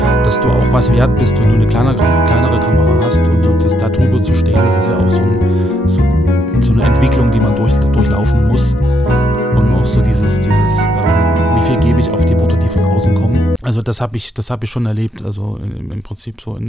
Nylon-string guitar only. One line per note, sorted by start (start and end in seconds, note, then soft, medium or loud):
0.00 0.31 G#3 medium
0.00 0.88 B3 medium
0.00 0.10 F4 medium
0.04 2.08 B2 medium
0.31 1.16 F#3 medium
0.60 1.45 D#4 medium
0.89 1.73 G#3 medium
1.17 2.01 F#3 medium
1.45 2.32 D#4 medium
1.73 2.58 G#3 medium
2.02 2.28 E3 medium
2.29 4.56 E3 medium
2.58 3.42 B3 medium
2.87 3.01 F#4 medium
3.01 3.70 G#4 medium
3.15 4.00 D#4 medium
3.43 4.27 B3 medium
3.71 4.62 G#4 medium
4.01 4.63 D#4 medium
4.28 4.62 B3 medium
4.56 6.82 F#3 medium
4.85 5.69 A#3 medium
5.12 5.98 F4 medium
5.41 6.27 C#4 medium
5.70 6.53 A#3 medium
5.99 7.15 F4 medium
6.27 7.15 C#4 medium
6.55 6.89 A#3 medium
6.83 9.09 C#3 medium
7.12 7.68 B3 medium
7.40 7.97 G#3 medium
7.68 8.53 B3 medium
7.97 8.81 G#3 medium
8.25 9.15 F4 medium
8.53 9.38 B3 medium
8.82 9.38 G#3 soft
9.10 11.13 B2 medium
9.38 9.95 G#3 medium
9.67 10.22 F#3 medium
9.95 10.79 G#3 medium
10.23 11.07 F#3 medium
10.51 11.39 D#4 medium
10.79 11.92 G#3 medium
11.08 11.35 E3 medium
11.36 13.56 E3 medium
11.65 12.19 D#4 medium
11.93 12.48 B3 medium
12.21 13.05 D#4 soft
12.49 13.33 B3 medium
12.77 13.56 G#4 medium
13.06 13.56 D#4 medium
13.34 13.56 B3 medium